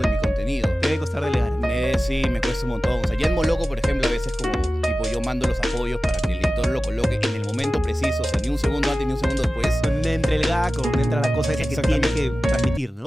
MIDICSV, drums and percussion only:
0, 0, Header, 1, 2, 480
1, 0, Start_track
1, 0, Key_signature, -5, "minor"
1, 0, Tempo, 400000
1, 46, Time_signature, 4, 2, 24, 8
1, 15328, End_track
2, 0, Start_track
2, 0, Title_t, "Drums"
2, 45, Note_on_c, 9, 36, 116
2, 165, Note_off_c, 9, 36, 0
2, 284, Note_on_c, 9, 36, 96
2, 404, Note_off_c, 9, 36, 0
2, 765, Note_on_c, 9, 36, 100
2, 885, Note_off_c, 9, 36, 0
2, 1005, Note_on_c, 9, 38, 108
2, 1125, Note_off_c, 9, 38, 0
2, 1603, Note_on_c, 9, 36, 95
2, 1723, Note_off_c, 9, 36, 0
2, 2325, Note_on_c, 9, 36, 96
2, 2445, Note_off_c, 9, 36, 0
2, 2685, Note_on_c, 9, 36, 99
2, 2805, Note_off_c, 9, 36, 0
2, 2925, Note_on_c, 9, 38, 110
2, 3045, Note_off_c, 9, 38, 0
2, 3404, Note_on_c, 9, 36, 94
2, 3524, Note_off_c, 9, 36, 0
2, 3644, Note_on_c, 9, 36, 92
2, 3764, Note_off_c, 9, 36, 0
2, 3884, Note_on_c, 9, 42, 86
2, 3885, Note_on_c, 9, 36, 119
2, 4004, Note_off_c, 9, 42, 0
2, 4005, Note_off_c, 9, 36, 0
2, 4124, Note_on_c, 9, 36, 92
2, 4127, Note_on_c, 9, 42, 86
2, 4244, Note_off_c, 9, 36, 0
2, 4247, Note_off_c, 9, 42, 0
2, 4364, Note_on_c, 9, 42, 91
2, 4484, Note_off_c, 9, 42, 0
2, 4605, Note_on_c, 9, 36, 98
2, 4605, Note_on_c, 9, 42, 92
2, 4725, Note_off_c, 9, 36, 0
2, 4725, Note_off_c, 9, 42, 0
2, 4845, Note_on_c, 9, 38, 111
2, 4845, Note_on_c, 9, 42, 76
2, 4965, Note_off_c, 9, 38, 0
2, 4965, Note_off_c, 9, 42, 0
2, 5085, Note_on_c, 9, 42, 49
2, 5145, Note_off_c, 9, 42, 0
2, 5145, Note_on_c, 9, 42, 58
2, 5205, Note_off_c, 9, 42, 0
2, 5205, Note_on_c, 9, 42, 72
2, 5265, Note_off_c, 9, 42, 0
2, 5265, Note_on_c, 9, 42, 79
2, 5326, Note_off_c, 9, 42, 0
2, 5326, Note_on_c, 9, 42, 81
2, 5444, Note_on_c, 9, 36, 96
2, 5446, Note_off_c, 9, 42, 0
2, 5564, Note_off_c, 9, 36, 0
2, 5565, Note_on_c, 9, 42, 59
2, 5685, Note_off_c, 9, 42, 0
2, 5806, Note_on_c, 9, 42, 83
2, 5926, Note_off_c, 9, 42, 0
2, 6047, Note_on_c, 9, 42, 51
2, 6049, Note_on_c, 9, 46, 90
2, 6165, Note_off_c, 9, 42, 0
2, 6165, Note_on_c, 9, 42, 89
2, 6169, Note_off_c, 9, 46, 0
2, 6284, Note_off_c, 9, 42, 0
2, 6284, Note_on_c, 9, 42, 92
2, 6404, Note_off_c, 9, 42, 0
2, 6525, Note_on_c, 9, 36, 97
2, 6525, Note_on_c, 9, 42, 91
2, 6645, Note_off_c, 9, 36, 0
2, 6645, Note_off_c, 9, 42, 0
2, 6764, Note_on_c, 9, 42, 47
2, 6765, Note_on_c, 9, 38, 111
2, 6845, Note_off_c, 9, 42, 0
2, 6845, Note_on_c, 9, 42, 64
2, 6885, Note_off_c, 9, 38, 0
2, 6925, Note_off_c, 9, 42, 0
2, 6925, Note_on_c, 9, 42, 83
2, 7045, Note_off_c, 9, 42, 0
2, 7244, Note_on_c, 9, 36, 93
2, 7245, Note_on_c, 9, 42, 50
2, 7305, Note_off_c, 9, 42, 0
2, 7305, Note_on_c, 9, 42, 63
2, 7364, Note_off_c, 9, 36, 0
2, 7365, Note_off_c, 9, 42, 0
2, 7365, Note_on_c, 9, 42, 74
2, 7424, Note_off_c, 9, 42, 0
2, 7424, Note_on_c, 9, 42, 83
2, 7482, Note_off_c, 9, 42, 0
2, 7482, Note_on_c, 9, 42, 61
2, 7484, Note_on_c, 9, 36, 95
2, 7602, Note_off_c, 9, 42, 0
2, 7604, Note_off_c, 9, 36, 0
2, 7724, Note_on_c, 9, 36, 117
2, 7725, Note_on_c, 9, 42, 82
2, 7844, Note_off_c, 9, 36, 0
2, 7845, Note_off_c, 9, 42, 0
2, 7964, Note_on_c, 9, 36, 93
2, 7967, Note_on_c, 9, 42, 82
2, 8084, Note_off_c, 9, 36, 0
2, 8087, Note_off_c, 9, 42, 0
2, 8204, Note_on_c, 9, 42, 91
2, 8324, Note_off_c, 9, 42, 0
2, 8444, Note_on_c, 9, 42, 90
2, 8445, Note_on_c, 9, 36, 97
2, 8564, Note_off_c, 9, 42, 0
2, 8565, Note_off_c, 9, 36, 0
2, 8684, Note_on_c, 9, 38, 115
2, 8685, Note_on_c, 9, 42, 78
2, 8804, Note_off_c, 9, 38, 0
2, 8805, Note_off_c, 9, 42, 0
2, 8925, Note_on_c, 9, 42, 48
2, 8985, Note_off_c, 9, 42, 0
2, 8985, Note_on_c, 9, 42, 59
2, 9045, Note_off_c, 9, 42, 0
2, 9045, Note_on_c, 9, 42, 72
2, 9104, Note_off_c, 9, 42, 0
2, 9104, Note_on_c, 9, 42, 79
2, 9164, Note_off_c, 9, 42, 0
2, 9164, Note_on_c, 9, 42, 82
2, 9284, Note_off_c, 9, 42, 0
2, 9284, Note_on_c, 9, 36, 93
2, 9404, Note_off_c, 9, 36, 0
2, 9404, Note_on_c, 9, 42, 60
2, 9524, Note_off_c, 9, 42, 0
2, 9645, Note_on_c, 9, 42, 87
2, 9765, Note_off_c, 9, 42, 0
2, 9885, Note_on_c, 9, 42, 85
2, 9887, Note_on_c, 9, 46, 91
2, 9945, Note_off_c, 9, 42, 0
2, 9945, Note_on_c, 9, 42, 74
2, 10005, Note_on_c, 9, 36, 98
2, 10007, Note_off_c, 9, 46, 0
2, 10065, Note_off_c, 9, 42, 0
2, 10065, Note_on_c, 9, 42, 51
2, 10124, Note_off_c, 9, 42, 0
2, 10124, Note_on_c, 9, 42, 90
2, 10125, Note_off_c, 9, 36, 0
2, 10244, Note_off_c, 9, 42, 0
2, 10365, Note_on_c, 9, 36, 98
2, 10365, Note_on_c, 9, 42, 88
2, 10485, Note_off_c, 9, 36, 0
2, 10485, Note_off_c, 9, 42, 0
2, 10605, Note_on_c, 9, 38, 114
2, 10605, Note_on_c, 9, 42, 66
2, 10725, Note_off_c, 9, 38, 0
2, 10725, Note_off_c, 9, 42, 0
2, 10725, Note_on_c, 9, 42, 65
2, 10845, Note_off_c, 9, 42, 0
2, 11084, Note_on_c, 9, 36, 94
2, 11084, Note_on_c, 9, 42, 50
2, 11164, Note_off_c, 9, 42, 0
2, 11164, Note_on_c, 9, 42, 67
2, 11204, Note_off_c, 9, 36, 0
2, 11244, Note_off_c, 9, 42, 0
2, 11244, Note_on_c, 9, 42, 83
2, 11323, Note_off_c, 9, 42, 0
2, 11323, Note_on_c, 9, 42, 60
2, 11324, Note_on_c, 9, 36, 96
2, 11443, Note_off_c, 9, 42, 0
2, 11444, Note_off_c, 9, 36, 0
2, 11564, Note_on_c, 9, 36, 121
2, 11565, Note_on_c, 9, 42, 83
2, 11684, Note_off_c, 9, 36, 0
2, 11685, Note_off_c, 9, 42, 0
2, 11804, Note_on_c, 9, 36, 97
2, 11807, Note_on_c, 9, 42, 86
2, 11924, Note_off_c, 9, 36, 0
2, 11927, Note_off_c, 9, 42, 0
2, 12044, Note_on_c, 9, 42, 89
2, 12164, Note_off_c, 9, 42, 0
2, 12284, Note_on_c, 9, 42, 91
2, 12285, Note_on_c, 9, 36, 97
2, 12404, Note_off_c, 9, 42, 0
2, 12405, Note_off_c, 9, 36, 0
2, 12525, Note_on_c, 9, 38, 115
2, 12525, Note_on_c, 9, 42, 77
2, 12645, Note_off_c, 9, 38, 0
2, 12645, Note_off_c, 9, 42, 0
2, 12764, Note_on_c, 9, 42, 50
2, 12824, Note_off_c, 9, 42, 0
2, 12824, Note_on_c, 9, 42, 62
2, 12884, Note_off_c, 9, 42, 0
2, 12884, Note_on_c, 9, 42, 71
2, 12945, Note_off_c, 9, 42, 0
2, 12945, Note_on_c, 9, 42, 83
2, 13003, Note_off_c, 9, 42, 0
2, 13003, Note_on_c, 9, 42, 81
2, 13123, Note_off_c, 9, 42, 0
2, 13123, Note_on_c, 9, 36, 93
2, 13242, Note_on_c, 9, 42, 59
2, 13243, Note_off_c, 9, 36, 0
2, 13362, Note_off_c, 9, 42, 0
2, 13485, Note_on_c, 9, 42, 83
2, 13605, Note_off_c, 9, 42, 0
2, 13725, Note_on_c, 9, 42, 53
2, 13727, Note_on_c, 9, 46, 90
2, 13845, Note_off_c, 9, 42, 0
2, 13845, Note_on_c, 9, 42, 86
2, 13847, Note_off_c, 9, 46, 0
2, 13963, Note_off_c, 9, 42, 0
2, 13963, Note_on_c, 9, 42, 90
2, 14083, Note_off_c, 9, 42, 0
2, 14204, Note_on_c, 9, 42, 87
2, 14205, Note_on_c, 9, 36, 94
2, 14324, Note_off_c, 9, 42, 0
2, 14325, Note_off_c, 9, 36, 0
2, 14444, Note_on_c, 9, 42, 48
2, 14445, Note_on_c, 9, 38, 112
2, 14525, Note_off_c, 9, 42, 0
2, 14525, Note_on_c, 9, 42, 66
2, 14565, Note_off_c, 9, 38, 0
2, 14605, Note_off_c, 9, 42, 0
2, 14605, Note_on_c, 9, 42, 78
2, 14725, Note_off_c, 9, 42, 0
2, 14924, Note_on_c, 9, 36, 95
2, 14925, Note_on_c, 9, 42, 49
2, 14985, Note_off_c, 9, 42, 0
2, 14985, Note_on_c, 9, 42, 62
2, 15044, Note_off_c, 9, 36, 0
2, 15045, Note_off_c, 9, 42, 0
2, 15045, Note_on_c, 9, 42, 74
2, 15105, Note_off_c, 9, 42, 0
2, 15105, Note_on_c, 9, 42, 81
2, 15163, Note_off_c, 9, 42, 0
2, 15163, Note_on_c, 9, 42, 60
2, 15164, Note_on_c, 9, 36, 96
2, 15283, Note_off_c, 9, 42, 0
2, 15284, Note_off_c, 9, 36, 0
2, 15328, End_track
0, 0, End_of_file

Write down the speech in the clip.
de mi contenido. Te debe costar delegar. Me, sí, me cuesta un montón. O sea, ya en Moloco, por ejemplo, a veces como, tipo, yo mando los apoyos para que el editor lo coloque en el momento preciso, o sea, ni un segundo antes ni un segundo después. Donde entra el gag o donde entra la cosa esa que tiene que transmitir, ¿no?